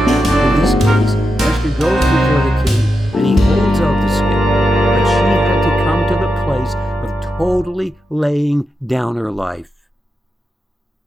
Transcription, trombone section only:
0.00 0.23 F#3 loud
0.00 0.23 A3 loud
0.00 0.22 D4 loud
0.27 0.69 F#3 medium
0.27 0.69 A3 medium
0.27 0.70 D4 medium
0.83 0.91 A#3 medium
1.39 1.55 A#3 medium
1.80 2.63 D#3 medium
1.80 2.63 F#3 loud
1.80 2.63 C4 loud
3.37 7.58 G2 loud
3.37 7.58 D3 loud
3.37 7.58 F3 loud
3.37 7.58 A#3 loud

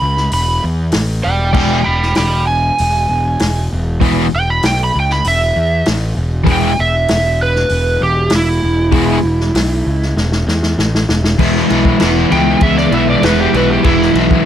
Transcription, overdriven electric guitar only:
1.53 1.79 E3 medium
1.53 1.79 G#3 loud
1.53 1.79 B3 medium
1.53 1.79 E4 medium
1.53 1.79 G#4 loud
4.01 4.25 E3 medium
4.01 4.26 G#3 medium
4.01 4.26 B3 loud
4.01 4.26 E4 loud
4.01 4.26 G#4 medium
6.44 6.70 E3 medium
6.44 6.71 G#3 medium
6.44 6.71 B3 medium
6.44 6.71 E4 loud
6.44 6.71 G#4 medium
8.92 9.17 E3 medium
8.92 9.17 G#3 medium
8.92 9.17 B3 loud
8.92 9.18 E4 loud
8.92 9.18 G#4 loud
11.39 11.69 E3 medium
11.39 11.69 G#3 medium
11.39 11.70 B3 medium
11.39 11.70 E4 loud
11.69 11.99 E3 medium
11.69 12.00 G#3 medium
11.69 12.00 B3 medium
11.69 12.00 E4 medium
11.99 12.30 E3 medium
11.99 12.31 G#3 medium
11.99 12.31 B3 medium
11.99 12.31 E4 medium
12.30 12.62 E3 medium
12.30 12.61 G#3 medium
12.30 12.62 B3 medium
12.30 12.63 E4 medium
12.63 12.91 E3 medium
12.63 12.91 G#3 loud
12.63 12.92 B3 loud
12.63 12.93 E4 loud
12.91 13.21 E3 medium
12.91 13.21 G#3 medium
12.91 13.21 B3 medium
12.91 13.23 E4 medium
13.21 13.52 E3 loud
13.21 13.52 G#3 medium
13.21 13.53 B3 loud
13.21 13.54 E4 medium
13.53 13.82 E3 medium
13.53 13.81 G#3 medium
13.53 13.82 B3 loud
13.53 13.84 E4 loud
13.82 14.11 E3 medium
13.82 14.11 G#3 medium
13.82 14.12 B3 loud
13.82 14.13 E4 loud
14.12 14.43 E3 medium
14.12 14.43 G#3 medium
14.12 14.44 B3 medium
14.12 14.45 E4 loud

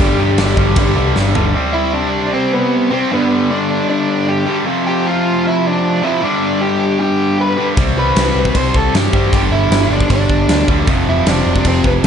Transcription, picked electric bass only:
0.00 0.16 G1 medium
0.18 0.35 G2 medium
0.38 0.55 G1 loud
0.57 0.74 G1 medium
0.77 0.94 G1 loud
0.97 1.14 C2 medium
1.16 1.33 G1 medium
1.36 1.53 G1 medium
7.77 7.90 C2 medium
7.97 8.09 C2 medium
8.16 8.29 C2 medium
8.35 8.48 C2 medium
8.55 8.68 C2 medium
8.75 8.88 C2 medium
8.94 9.07 G2 medium
9.13 9.26 G2 medium
9.33 9.46 G1 loud
9.51 9.64 G1 medium
9.70 9.84 G1 medium
9.90 10.03 G1 medium
10.10 10.23 G1 medium
10.30 10.43 G1 medium
10.48 10.61 D2 medium
10.69 10.81 D2 medium
10.88 11.00 F1 loud
11.07 11.20 F1 medium
11.27 11.40 F1 medium
11.46 11.59 F1 medium
11.65 11.78 F1 medium
11.84 11.97 F1 medium

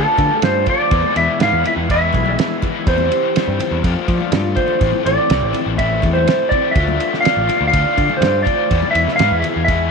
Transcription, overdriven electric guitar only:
0.00 0.42 D3 medium
0.00 0.18 A3 medium
0.00 0.18 D4 medium
0.00 0.16 F4 medium
0.17 0.68 A3 soft
0.17 0.66 D4 soft
0.17 0.65 F4 medium
0.67 0.90 A3 medium
0.67 0.90 D4 medium
0.67 0.89 F4 medium
0.90 1.39 E2 medium
0.90 1.39 B2 medium
0.90 1.16 E3 medium
0.90 1.15 G#3 medium
0.90 1.15 B3 medium
0.90 1.14 E4 medium
1.15 1.38 E3 medium
1.15 1.38 G#3 soft
1.15 1.39 B3 medium
1.15 1.40 E4 medium
1.39 1.65 E3 medium
1.39 1.65 G#3 medium
1.39 1.63 B3 medium
1.39 1.62 E4 medium
1.64 1.88 E3 medium
1.64 1.88 G#3 medium
1.64 1.89 B3 medium
1.64 1.89 E4 medium
1.88 2.37 E2 medium
1.88 2.37 B2 medium
1.88 2.14 E3 medium
1.88 2.13 G#3 medium
1.88 2.12 B3 loud
1.88 2.11 E4 medium
2.12 2.63 E3 soft
2.12 2.62 G#3 soft
2.12 2.62 B3 medium
2.12 2.61 E4 medium
2.62 2.84 E3 medium
2.62 2.85 G#3 medium
2.62 2.85 B3 medium
2.62 2.84 E4 medium
2.85 3.33 E3 medium
2.85 3.11 G3 medium
2.85 3.10 C4 medium
2.85 3.09 E4 medium
3.10 3.33 G3 medium
3.10 3.35 C4 medium
3.10 3.35 E4 medium
3.34 3.81 E3 medium
3.34 3.59 G3 medium
3.34 3.58 C4 medium
3.34 3.57 E4 medium
3.58 3.83 G3 medium
3.58 3.82 C4 medium
3.58 3.81 E4 medium
3.82 4.31 F3 medium
3.82 4.09 A3 medium
3.82 4.07 D4 medium
3.82 4.06 F4 medium
4.07 4.56 A3 soft
4.07 4.55 D4 medium
4.07 4.54 F4 medium
4.55 4.79 A3 soft
4.55 4.79 D4 medium
4.55 4.78 F4 medium
4.79 5.28 A2 medium
4.79 5.27 E3 medium
4.79 5.05 A3 medium
4.79 5.03 C4 medium
4.79 5.02 E4 medium
5.03 5.28 A3 medium
5.03 5.29 C4 medium
5.03 5.29 E4 medium
5.28 5.76 E3 medium
5.28 5.54 A3 medium
5.28 5.52 C4 medium
5.28 5.51 E4 medium
5.52 5.76 A3 medium
5.52 5.77 C4 medium
5.52 5.78 E4 medium
5.76 6.26 A2 medium
5.76 6.26 E3 medium
5.76 6.04 A3 medium
5.76 6.02 C4 medium
5.76 6.01 E4 medium
6.02 6.51 A3 soft
6.02 6.51 C4 medium
6.02 6.49 E4 medium
6.50 6.73 A3 medium
6.50 6.74 C4 medium
6.50 6.73 E4 medium
6.73 7.22 D3 medium
6.73 6.99 A3 medium
6.73 6.98 D4 medium
6.73 6.97 F4 medium
6.98 7.22 A3 medium
6.98 7.24 D4 medium
6.98 7.24 F4 medium
7.23 7.71 D3 medium
7.23 7.48 A3 medium
7.23 7.47 D4 medium
7.23 7.46 F4 medium
7.47 7.72 A3 medium
7.47 7.72 D4 medium
7.47 7.72 F4 medium
7.72 8.21 D3 medium
7.72 7.97 A3 medium
7.72 7.96 D4 medium
7.72 7.95 F4 loud
7.96 8.45 A3 medium
7.96 8.44 D4 medium
7.96 8.43 F4 medium
8.44 8.69 A3 medium
8.44 8.68 D4 medium
8.44 8.68 F4 medium
8.70 9.18 E2 medium
8.70 9.19 B2 medium
8.70 8.95 E3 medium
8.70 8.94 G#3 medium
8.70 8.93 B3 medium
8.70 8.92 E4 medium
8.94 9.15 E3 medium
8.94 9.16 G#3 medium
8.94 9.18 B3 medium
8.94 9.17 E4 medium
9.17 9.43 E3 medium
9.17 9.42 G#3 medium
9.17 9.41 B3 medium
9.17 9.40 E4 medium
9.42 9.67 E3 medium
9.42 9.67 G#3 medium
9.42 9.68 B3 medium
9.42 9.68 E4 medium
9.67 9.90 E2 medium
9.67 9.90 B2 medium
9.67 9.90 E3 medium
9.67 9.90 G#3 medium
9.67 9.90 B3 medium
9.67 9.90 E4 medium

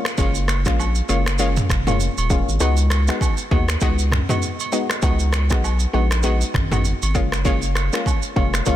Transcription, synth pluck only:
0.00 0.16 G#3 medium
0.00 0.16 A#3 medium
0.00 0.16 C#4 medium
0.00 0.16 F4 medium
0.18 0.36 G#3 medium
0.18 0.36 A#3 medium
0.18 0.36 C#4 medium
0.18 0.37 F4 loud
0.66 0.80 G#3 medium
0.66 0.80 A#3 medium
0.66 0.80 C#4 medium
0.66 0.80 F4 medium
1.09 1.27 G#3 medium
1.09 1.27 A#3 medium
1.09 1.27 C#4 medium
1.09 1.28 F4 medium
1.39 1.83 G#3 medium
1.39 1.83 A#3 medium
1.39 1.83 C#4 medium
1.39 1.83 F4 loud
1.87 2.01 G#3 medium
1.87 2.01 A#3 medium
1.87 2.01 C#4 medium
1.87 2.01 F4 medium
2.30 2.48 G#3 medium
2.30 2.49 A#3 medium
2.30 2.49 C#4 medium
2.30 2.49 F4 medium
2.60 2.79 G#3 medium
2.60 2.79 B3 medium
2.60 2.79 D#4 medium
2.60 2.79 F#4 loud
3.08 3.22 G#3 medium
3.08 3.22 B3 medium
3.08 3.22 D#4 medium
3.08 3.22 F#4 medium
3.51 3.70 G#3 medium
3.51 3.70 B3 medium
3.51 3.70 D#4 medium
3.51 3.70 F#4 medium
3.81 4.25 G#3 loud
3.81 4.25 B3 medium
3.81 4.25 D#4 medium
3.81 4.26 F#4 loud
4.29 4.43 G#3 medium
4.29 4.43 B3 medium
4.29 4.43 D#4 medium
4.29 4.43 F#4 medium
4.72 4.91 G#3 medium
4.72 4.91 B3 medium
4.72 4.91 D#4 medium
4.72 4.91 F#4 medium
5.02 5.21 G#3 medium
5.02 5.21 B3 medium
5.02 5.21 D#4 medium
5.02 5.21 F#4 loud
5.50 5.64 G#3 medium
5.50 5.64 B3 medium
5.50 5.65 D#4 medium
5.50 5.65 F#4 medium
5.93 6.12 G#3 medium
5.93 6.12 B3 medium
5.93 6.12 D#4 medium
5.93 6.12 F#4 medium
6.23 6.67 G#3 loud
6.23 6.68 B3 medium
6.23 6.68 D#4 medium
6.23 6.68 F#4 loud
6.71 7.12 G#3 medium
6.71 7.12 B3 medium
6.71 7.12 D#4 medium
6.71 7.12 F#4 medium
7.15 7.43 G#3 medium
7.15 7.43 A#3 medium
7.15 7.43 C#4 medium
7.15 7.43 F4 medium
7.45 7.63 G#3 medium
7.45 7.64 A#3 medium
7.45 7.64 C#4 medium
7.45 7.64 F4 loud
7.93 8.07 G#3 medium
7.93 8.07 A#3 medium
7.93 8.07 C#4 medium
7.93 8.07 F4 medium
8.36 8.54 G#3 medium
8.36 8.54 A#3 medium
8.36 8.55 C#4 medium
8.36 8.55 F4 medium
8.66 8.75 G#3 medium
8.66 8.75 A#3 medium
8.66 8.75 C#4 medium
8.66 8.75 F4 loud

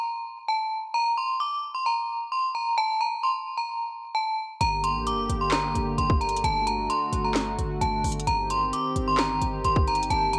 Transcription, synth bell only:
0.00 0.45 A#5 medium
0.48 0.67 A5 medium
0.94 1.13 A#5 loud
1.18 1.36 C6 medium
1.40 1.72 D6 medium
1.75 1.84 C6 medium
1.86 2.29 A#5 medium
2.32 2.51 C6 medium
2.55 2.74 A#5 medium
2.78 2.96 A5 loud
3.01 3.19 A#5 medium
3.23 3.56 C6 medium
3.58 4.11 A#5 medium
4.15 4.34 A5 medium
4.61 4.80 A#5 loud
4.84 5.03 C6 medium
5.07 5.39 D6 medium
5.41 5.50 C6 medium
5.52 5.95 A#5 medium
5.98 6.17 C6 medium
6.21 6.40 A#5 medium
6.44 6.63 A5 loud
6.67 6.86 A#5 medium
6.90 7.22 C6 medium
7.24 7.78 A#5 medium
7.81 8.00 A5 medium
8.27 8.46 A#5 loud
8.50 8.69 C6 medium
8.73 9.05 D6 medium
9.08 9.17 C6 medium
9.19 9.62 A#5 medium
9.65 9.84 C6 medium
9.88 10.06 A#5 medium
10.10 10.29 A5 loud
10.33 10.39 A#5 medium

